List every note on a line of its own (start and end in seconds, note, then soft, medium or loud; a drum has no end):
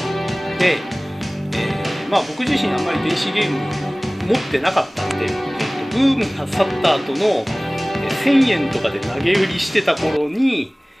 0.00 0.35 E1 loud
0.00 1.27 E3 medium
0.00 1.27 G3 medium
0.00 1.27 B3 loud
0.00 1.28 D4 medium
0.00 1.28 G4 loud
0.28 kick medium
0.28 closed hi-hat medium
0.46 0.57 E1 medium
0.60 snare loud
0.60 closed hi-hat medium
0.91 1.81 G1 medium
0.91 kick medium
0.91 closed hi-hat medium
1.21 kick medium
1.21 closed hi-hat medium
1.53 2.11 E3 loud
1.53 2.11 G3 medium
1.53 2.12 B3 medium
1.53 2.12 D4 medium
1.53 2.12 G4 loud
1.53 kick medium
1.53 closed hi-hat medium
1.71 kick medium
1.85 snare loud
1.85 closed hi-hat medium
2.15 snare soft
2.15 open hi-hat medium
2.46 2.85 G1 loud
2.46 4.63 G3 medium
2.46 4.63 B3 medium
2.46 4.64 D4 medium
2.46 4.63 F#4 loud
2.46 4.64 G4 loud
2.46 kick loud
2.46 closed hi-hat medium
2.78 closed hi-hat medium
2.95 3.06 A1 medium
2.95 kick medium
3.10 snare loud
3.10 closed hi-hat medium
3.41 3.90 G1 medium
3.41 closed hi-hat medium
3.71 kick medium
3.71 closed hi-hat medium
4.03 4.28 G1 medium
4.03 kick medium
4.03 closed hi-hat medium
4.20 kick medium
4.35 snare loud
4.35 closed hi-hat medium
4.51 kick medium
4.65 snare soft
4.65 open hi-hat medium
4.97 5.35 G1 loud
4.97 6.27 G3 medium
4.97 6.27 B3 medium
4.97 6.28 D4 medium
4.97 6.27 F#4 loud
4.97 6.28 G4 loud
4.97 closed hi-hat medium
5.28 kick medium
5.28 closed hi-hat medium
5.46 5.57 F#1 medium
5.60 snare loud
5.60 closed hi-hat medium
5.91 6.81 G1 medium
5.91 kick medium
5.91 closed hi-hat medium
6.21 kick medium
6.21 closed hi-hat medium
6.52 7.11 G3 medium
6.52 7.11 B3 medium
6.52 7.12 D4 medium
6.52 7.11 F#4 medium
6.52 7.12 G4 loud
6.52 kick medium
6.52 closed hi-hat medium
6.70 kick loud
6.85 snare loud
6.85 closed hi-hat medium
7.15 snare soft
7.15 open hi-hat medium
7.47 7.85 E1 loud
7.47 9.63 E3 loud
7.47 9.63 G3 loud
7.47 9.63 B3 medium
7.47 9.64 D4 loud
7.47 9.64 G4 loud
7.47 kick loud
7.47 closed hi-hat medium
7.78 closed hi-hat medium
7.95 8.06 G1 medium
7.95 kick medium
8.10 snare loud
8.10 closed hi-hat medium
8.41 8.90 E1 medium
8.41 closed hi-hat medium
8.71 kick medium
8.71 closed hi-hat medium
9.03 9.28 E1 medium
9.03 kick medium
9.03 closed hi-hat medium
9.20 kick medium
9.35 snare loud
9.35 closed hi-hat medium
9.51 kick medium
9.65 snare soft
9.65 open hi-hat medium
9.97 10.17 E1 loud
9.97 10.17 E3 medium
9.97 10.17 G3 loud
9.97 10.17 B3 loud
9.97 10.17 D4 medium
9.97 10.17 G4 loud
9.97 closed hi-hat medium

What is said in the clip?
で、えー、まあ僕自身あんまり電子ゲーム持ってなかったんで、えっ、ー、と、ブームが去った後の、え、1000円とかで投げ売りしてた頃に、